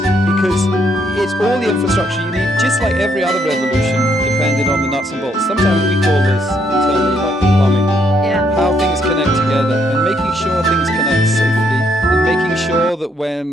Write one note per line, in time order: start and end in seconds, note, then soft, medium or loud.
0.00 1.64 G2 medium
0.00 0.40 G2 medium
0.00 0.70 G3 medium
0.00 0.47 G3 medium
0.00 0.48 D4 medium
0.00 0.27 F#4 medium
0.00 0.48 F#4 medium
0.00 0.50 B4 medium
0.00 0.96 F#5 medium
0.00 0.48 B5 medium
0.00 0.50 F#6 medium
0.00 0.09 A6 medium
0.08 0.46 F#6 medium
0.27 1.17 F#4 medium
0.27 0.93 D6 medium
0.48 0.86 G2 medium
0.48 0.72 G3 soft
0.48 0.72 D4 soft
0.48 0.71 F#4 medium
0.48 0.70 B4 soft
0.48 1.16 B5 medium
0.48 0.75 D6 medium
0.71 1.87 G3 medium
0.71 1.41 D4 soft
0.71 1.65 F#4 medium
0.71 1.42 F#4 soft
0.71 1.41 B4 soft
0.71 1.65 G6 medium
0.95 1.14 D2 medium
0.95 1.85 D4 medium
0.95 1.88 D6 medium
1.18 1.85 F#4 soft
1.18 1.88 B5 medium
1.41 1.65 G3 medium
1.41 1.65 D4 medium
1.41 1.64 F#4 medium
1.41 1.63 B4 medium
1.41 1.88 F#5 medium
1.64 1.88 G2 medium
1.64 1.87 D4 soft
1.64 1.88 F#4 soft
1.64 1.88 B4 medium
1.64 1.88 F#6 medium
1.86 2.34 A2 medium
1.86 2.25 A2 medium
1.86 2.34 E3 medium
1.86 2.33 A3 medium
1.86 2.33 C4 medium
1.86 2.30 E4 medium
1.86 2.34 E4 medium
1.86 2.34 A4 medium
1.86 2.55 E6 medium
1.86 2.35 G6 medium
2.11 2.78 C6 medium
2.33 2.71 A2 medium
2.33 2.57 A3 soft
2.33 2.57 C4 medium
2.33 2.82 D4 medium
2.33 2.56 E4 medium
2.33 2.55 A4 medium
2.33 3.02 E5 medium
2.33 2.79 A6 medium
2.33 2.38 B6 medium
2.57 3.24 A3 soft
2.57 3.25 C4 soft
2.57 3.26 E4 soft
2.57 3.26 A4 soft
2.57 3.24 E6 medium
2.80 2.99 E2 medium
2.80 4.67 C4 medium
2.80 3.47 C6 medium
2.80 2.85 B6 medium
2.84 3.23 A6 medium
3.03 3.71 E5 medium
3.25 3.49 A3 soft
3.25 3.49 C4 medium
3.25 3.49 E4 medium
3.25 3.48 A4 medium
3.25 3.95 E6 medium
3.25 3.48 B6 medium
3.49 3.72 A3 soft
3.49 3.72 C4 soft
3.49 3.72 E4 soft
3.49 3.73 A4 soft
3.49 4.18 C6 medium
3.49 3.71 B6 loud
3.72 4.18 A2 medium
3.72 4.09 A2 loud
3.72 4.19 E3 medium
3.72 4.18 A3 medium
3.72 4.19 C4 medium
3.72 4.19 E4 medium
3.72 4.20 A4 medium
3.72 4.41 E5 medium
3.72 5.08 C7 loud
3.96 4.64 E6 medium
4.19 4.56 A2 medium
4.19 4.42 A3 medium
4.19 4.43 C4 medium
4.19 4.42 E4 medium
4.19 4.41 A4 medium
4.19 4.87 C6 medium
4.42 5.09 A3 soft
4.42 5.10 C4 soft
4.42 5.11 E4 medium
4.42 5.11 A4 medium
4.42 5.10 E5 medium
4.65 4.84 E2 medium
4.65 5.34 E4 medium
4.65 5.33 E6 medium
4.88 5.57 C6 medium
5.10 5.34 A3 medium
5.10 5.34 C4 medium
5.10 5.33 E4 medium
5.10 5.32 A4 medium
5.10 5.58 E5 medium
5.33 5.57 A3 soft
5.33 5.57 C4 medium
5.33 5.57 E4 soft
5.33 5.57 A4 medium
5.33 5.57 E6 medium
5.56 6.30 G2 loud
5.56 5.80 G3 medium
5.56 5.80 D4 medium
5.56 6.06 E4 loud
5.56 5.79 F#4 medium
5.56 5.77 B4 medium
5.56 6.49 D6 medium
5.56 5.63 A6 loud
5.62 6.00 G6 loud
5.79 6.01 D4 soft
5.79 6.02 F#4 soft
5.79 6.03 B4 medium
6.02 6.72 G3 medium
6.02 6.72 D4 medium
6.02 7.40 D4 loud
6.02 6.70 F#4 medium
6.02 6.69 B4 medium
6.02 6.71 F#5 medium
6.02 6.07 A6 medium
6.06 6.26 G6 loud
6.25 6.94 F#6 medium
6.25 6.30 A6 medium
6.29 6.50 F#6 medium
6.48 7.22 D2 loud
6.48 7.17 G5 medium
6.48 7.18 E6 loud
6.70 6.93 D4 soft
6.70 6.93 F#4 soft
6.70 6.94 B4 soft
6.70 7.41 F#5 medium
6.93 7.17 G3 medium
6.93 7.18 D4 medium
6.93 7.17 F#4 medium
6.93 7.16 B4 medium
6.93 7.88 F#6 medium
7.16 7.40 D4 soft
7.16 7.41 F#4 soft
7.16 7.41 B4 medium
7.16 7.86 G5 medium
7.16 8.10 D6 medium
7.40 8.14 G2 medium
7.40 7.64 G3 medium
7.40 9.28 D4 loud
7.40 7.65 D4 medium
7.40 7.63 F#4 medium
7.40 7.62 B4 medium
7.40 8.09 F#5 medium
7.63 7.87 D4 soft
7.63 7.88 F#4 soft
7.63 7.87 B4 medium
7.87 8.57 G3 medium
7.87 8.57 D4 medium
7.87 8.54 B4 medium
7.87 8.55 G5 medium
8.11 8.78 F#5 medium
8.34 9.06 D2 loud
8.34 9.01 F#6 medium
8.56 8.78 D4 soft
8.56 8.79 F#4 medium
8.56 8.79 B4 medium
8.56 9.26 G5 medium
8.78 9.02 G3 medium
8.78 9.03 D4 medium
8.78 9.02 F#4 medium
8.78 9.00 B4 medium
8.78 9.26 F#5 medium
8.78 9.01 D6 medium
9.01 9.24 D4 soft
9.01 9.25 F#4 soft
9.01 9.25 B4 medium
9.01 9.07 E6 medium
9.01 9.26 F#6 medium
9.06 9.27 D6 medium
9.24 9.48 A2 medium
9.24 9.98 A2 loud
9.24 9.48 E3 medium
9.24 9.48 A3 medium
9.24 9.48 C4 medium
9.24 10.38 C4 medium
9.24 9.47 E4 medium
9.24 9.46 A4 medium
9.24 9.93 E6 loud
9.24 9.30 F#6 medium
9.29 9.72 E6 loud
9.47 9.68 A3 soft
9.47 9.69 C4 soft
9.47 9.70 E4 soft
9.47 9.70 A4 medium
9.69 10.42 A3 medium
9.69 10.40 C4 medium
9.69 10.40 E4 medium
9.69 10.40 A4 medium
9.69 10.40 E5 medium
9.69 10.19 F#6 medium
9.95 10.62 E6 medium
10.18 10.91 E2 loud
10.18 10.86 A5 medium
10.18 10.63 E6 loud
10.40 10.62 A3 soft
10.40 10.63 C4 soft
10.40 10.63 E4 soft
10.40 10.64 A4 medium
10.40 11.09 E5 medium
10.63 10.87 A3 medium
10.63 10.87 C4 medium
10.63 10.87 E4 medium
10.63 11.08 E4 loud
10.63 10.86 A4 medium
10.63 11.56 E6 loud
10.63 10.69 A6 loud
10.68 10.89 G6 loud
10.87 11.09 A3 soft
10.87 11.09 C4 medium
10.87 11.10 E4 medium
10.87 11.10 A4 medium
10.87 11.55 A5 medium
10.87 10.94 B6 loud
10.93 11.34 A6 loud
11.10 11.33 A2 medium
11.10 11.83 A2 loud
11.10 11.33 E3 medium
11.10 11.34 A3 medium
11.10 11.34 C4 medium
11.10 11.59 E4 loud
11.10 11.33 E4 medium
11.10 11.32 A4 medium
11.10 11.79 E5 medium
11.33 11.54 A3 soft
11.33 11.55 C4 soft
11.33 11.56 E4 medium
11.33 11.56 A4 medium
11.33 12.68 A6 loud
11.55 12.26 A3 medium
11.55 12.25 C4 medium
11.55 12.25 E4 medium
11.55 12.02 A4 loud
11.55 12.24 A4 medium
11.55 12.25 A5 medium
11.80 12.48 E5 medium
12.02 12.75 E2 medium
12.02 12.50 F#4 loud
12.02 12.71 E6 medium
12.24 12.47 A3 soft
12.24 12.48 C4 medium
12.24 12.49 E4 medium
12.24 12.48 A4 medium
12.24 12.89 A5 medium
12.48 12.71 A3 medium
12.48 12.71 C4 medium
12.48 12.89 E4 medium
12.48 12.71 E4 medium
12.48 12.69 A4 medium
12.48 12.89 E5 medium
12.71 12.89 A3 soft
12.71 12.89 C4 medium
12.71 12.89 E4 medium
12.71 12.89 A4 medium
12.71 12.89 E6 medium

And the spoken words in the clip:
Because it's all the infrastructure you need, just like every other revolution, depended on the nuts and bolts. Sometimes we call this internally like the plumbing. Yeah. How things connect together and making sure things connect safely and making sure that when